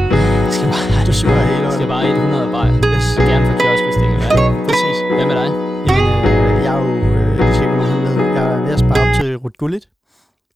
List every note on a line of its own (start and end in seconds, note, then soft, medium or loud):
0.00 0.10 F#3 medium
0.00 0.11 B3 medium
0.00 0.12 D#4 medium
0.00 2.77 F#4 medium
0.00 0.13 G#4 medium
0.00 0.14 B4 medium
0.10 0.43 G#1 loud
0.10 0.85 F#3 loud
0.10 0.86 B3 medium
0.10 0.86 D#4 medium
0.10 0.86 G#4 loud
0.89 1.20 G#1 medium
1.25 1.44 A#1 medium
1.25 1.76 F#3 medium
1.25 1.77 B3 medium
1.25 1.77 D#4 medium
1.25 1.78 G#4 medium
2.01 2.77 F#3 medium
2.01 2.77 B3 medium
2.01 2.78 D#4 medium
2.01 2.78 G#4 medium
2.63 2.77 B1 medium
2.81 3.11 A#1 medium
2.81 3.60 G#4 medium
3.17 3.49 B1 loud
3.17 3.92 F#3 medium
3.17 3.93 B3 medium
3.17 3.26 D4 medium
3.17 3.94 G#4 loud
3.26 3.97 D#4 medium
3.60 4.31 B4 medium
3.96 4.27 A#1 medium
4.30 4.83 F#3 medium
4.30 4.84 B3 medium
4.30 4.84 D#4 medium
4.30 4.35 D#5 medium
4.35 4.51 B1 medium
4.35 4.85 G#4 medium
4.35 4.45 C#5 loud
4.69 4.72 A#4 medium
4.73 5.84 B4 medium
5.10 5.85 F#3 medium
5.10 5.85 B3 medium
5.10 5.85 D#4 medium
5.10 5.86 G#4 medium
5.87 6.18 F#1 medium
5.87 7.88 G#4 medium
6.23 6.57 G#1 loud
6.23 6.99 F#3 medium
6.23 7.00 B3 medium
6.23 7.00 D#4 medium
6.23 7.00 G#4 loud
7.03 7.34 G#1 medium
7.39 7.58 A#1 medium
7.39 7.90 F#3 medium
7.39 7.91 B3 medium
7.39 7.91 D#4 medium
7.39 7.92 G#4 medium
7.88 8.94 F#4 medium
8.16 8.92 F#3 medium
8.16 8.92 B3 medium
8.16 8.93 D#4 medium
8.16 8.93 G#4 medium
8.77 8.92 B1 medium
8.95 9.21 A#1 medium
8.95 9.21 G#4 medium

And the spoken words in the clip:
Jeg skal bare, Du skal bare hele jeg holdet. skal bare 100 bajer. Yes, Og gerne fra kiosk, hvis det kan være. præcis. Hvad med dig? Jamen, øh, jeg er jo, øh, der skal ikke være nogen hemmelighed, jeg er ved at spare op til Rut Gullit,